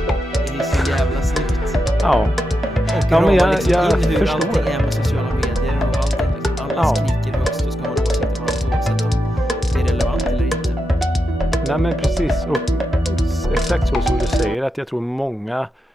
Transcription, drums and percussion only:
0.09 kick, percussion blips
0.35 kick, closed hi-hat
0.47 closed hi-hat
0.60 percussion blips
0.73 kick, percussion blips
0.85 closed hi-hat
0.98 kick, closed hi-hat
1.24 kick
1.36 cross-stick, closed hi-hat
1.49 kick, closed hi-hat
1.74 kick, percussion blips
1.87 kick, closed hi-hat
2.00 closed hi-hat, percussion blips
2.13 percussion blips
2.25 kick
2.38 cross-stick, closed hi-hat
2.51 kick, closed hi-hat
2.63 percussion blips
2.76 kick, percussion blips
2.89 closed hi-hat
3.01 kick, closed hi-hat
3.27 percussion blips
3.40 kick, cross-stick, closed hi-hat
3.52 closed hi-hat
3.57 closed hi-hat
3.61 closed hi-hat
3.65 kick, closed hi-hat
3.69 closed hi-hat
3.74 closed hi-hat
3.78 percussion blips
3.90 kick, closed hi-hat
4.03 closed hi-hat, percussion blips
4.16 kick, percussion blips
4.41 cross-stick, closed hi-hat
4.54 kick, closed hi-hat
4.67 percussion blips
4.79 kick, percussion blips
4.84 percussion blips
4.88 percussion blips
4.92 closed hi-hat, percussion blips
4.96 percussion blips
5.01 percussion blips
5.05 kick, closed hi-hat
5.07 kick
5.10 kick
5.12 kick
5.15 kick
5.30 kick
5.35 kick
5.39 kick
5.43 kick, cross-stick, closed hi-hat
5.47 kick
5.51 kick
5.56 closed hi-hat
5.81 percussion blips
5.94 kick, closed hi-hat
6.02 closed hi-hat
6.07 closed hi-hat
6.11 closed hi-hat, percussion blips
6.19 kick, percussion blips
6.22 kick
6.24 kick
6.27 kick
6.29 kick
6.45 kick, cross-stick, closed hi-hat
6.57 closed hi-hat
6.70 percussion blips
6.83 kick, percussion blips
6.96 closed hi-hat
7.08 kick, closed hi-hat
7.34 kick, percussion blips
7.36 kick
7.39 kick
7.41 kick
7.44 kick, cross-stick, closed hi-hat
7.59 kick, closed hi-hat
7.85 percussion blips
7.97 kick, closed hi-hat
8.06 closed hi-hat
8.10 closed hi-hat, percussion blips
8.14 closed hi-hat
8.23 kick, percussion blips
8.35 closed hi-hat
8.48 kick, cross-stick, closed hi-hat
8.51 closed hi-hat
8.53 kick, closed hi-hat
8.56 closed hi-hat
8.58 kick, closed hi-hat
8.61 closed hi-hat
8.67 kick
8.73 kick
8.86 closed hi-hat, percussion blips
8.99 closed hi-hat
9.12 kick, closed hi-hat
9.37 kick
9.50 cross-stick, closed hi-hat
9.62 kick, closed hi-hat
9.65 closed hi-hat
9.68 closed hi-hat
9.70 kick, closed hi-hat
9.73 closed hi-hat
9.79 kick
9.88 kick, closed hi-hat
10.01 kick, closed hi-hat, percussion blips
10.13 percussion blips
10.16 percussion blips
10.18 closed hi-hat, percussion blips
10.21 percussion blips
10.24 percussion blips
10.26 percussion blips
10.39 kick
10.52 cross-stick, closed hi-hat
10.64 kick, closed hi-hat
10.90 kick, percussion blips
11.02 closed hi-hat
11.15 kick, closed hi-hat
11.41 percussion blips
11.53 kick, cross-stick, closed hi-hat
11.66 closed hi-hat
11.79 kick
11.91 percussion blips
12.04 kick, closed hi-hat
12.17 closed hi-hat, percussion blips
12.29 kick, percussion blips
12.55 cross-stick
12.68 kick, closed hi-hat
12.80 percussion blips
12.93 kick, percussion blips
13.06 closed hi-hat
13.18 kick, closed hi-hat
13.57 cross-stick, closed hi-hat
13.59 closed hi-hat
13.62 closed hi-hat
13.64 closed hi-hat
13.67 closed hi-hat
13.69 closed hi-hat
13.82 kick
13.95 percussion blips
14.07 kick, closed hi-hat
14.20 closed hi-hat, percussion blips
14.23 closed hi-hat
14.26 closed hi-hat
14.30 kick, closed hi-hat
14.33 closed hi-hat, percussion blips
14.36 closed hi-hat
14.39 closed hi-hat
14.42 closed hi-hat

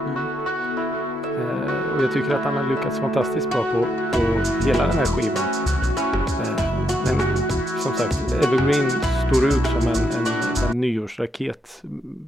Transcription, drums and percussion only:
4.13 kick, cabasa
4.45 cabasa
4.61 cabasa
4.75 cross-stick, cabasa
4.91 cabasa
5.05 cabasa
5.22 cabasa
5.36 cabasa
5.53 cabasa
5.67 cabasa
5.83 cabasa
5.97 cabasa
6.13 cross-stick
6.27 kick, cabasa
6.44 cabasa
6.58 kick, cabasa
6.89 cabasa
7.06 cabasa
7.20 cross-stick, cabasa
7.36 cabasa
7.50 kick, cabasa
7.67 cabasa
7.81 cabasa
7.97 cabasa
8.11 kick, cabasa
8.28 cabasa
8.42 cabasa
8.58 cross-stick
8.73 cabasa
8.89 cabasa
9.03 kick, cabasa
9.34 cabasa
9.51 cabasa
9.64 cross-stick, cabasa
9.81 cabasa
9.95 cabasa
10.11 cabasa
10.26 cabasa
10.42 cabasa
10.56 cabasa

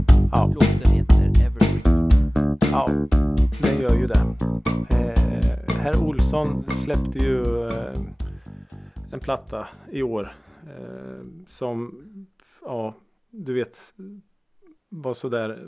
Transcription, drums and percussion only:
0.08 kick, closed hi-hat
0.35 closed hi-hat
0.60 snare, closed hi-hat
0.85 kick, closed hi-hat
1.10 kick, closed hi-hat
1.34 kick, closed hi-hat
1.60 snare, closed hi-hat
1.85 kick, closed hi-hat
2.10 kick, closed hi-hat
2.36 closed hi-hat
2.61 snare, closed hi-hat
2.87 closed hi-hat
3.12 kick, closed hi-hat
3.37 kick, closed hi-hat
3.52 snare
3.63 snare, closed hi-hat
3.89 kick, closed hi-hat
4.14 kick, closed hi-hat
4.40 closed hi-hat
4.65 cross-stick, closed hi-hat
4.91 kick, closed hi-hat
5.16 kick, closed hi-hat
5.42 kick, closed hi-hat
5.68 cross-stick, closed hi-hat
5.93 kick, closed hi-hat
6.19 kick, closed hi-hat
6.45 closed hi-hat
6.69 cross-stick, closed hi-hat
6.94 kick, closed hi-hat
7.19 kick, closed hi-hat
7.44 kick, closed hi-hat
7.69 cross-stick, closed hi-hat
7.95 kick, closed hi-hat
8.19 kick, closed hi-hat
8.45 closed hi-hat
8.70 closed hi-hat
8.96 kick, closed hi-hat
9.21 kick, closed hi-hat
9.47 kick, closed hi-hat
9.73 closed hi-hat
9.98 kick, closed hi-hat
10.23 kick, closed hi-hat
10.49 closed hi-hat
10.74 closed hi-hat
11.00 closed hi-hat
11.24 kick, closed hi-hat
11.49 kick, closed hi-hat
11.74 closed hi-hat
12.00 kick, closed hi-hat

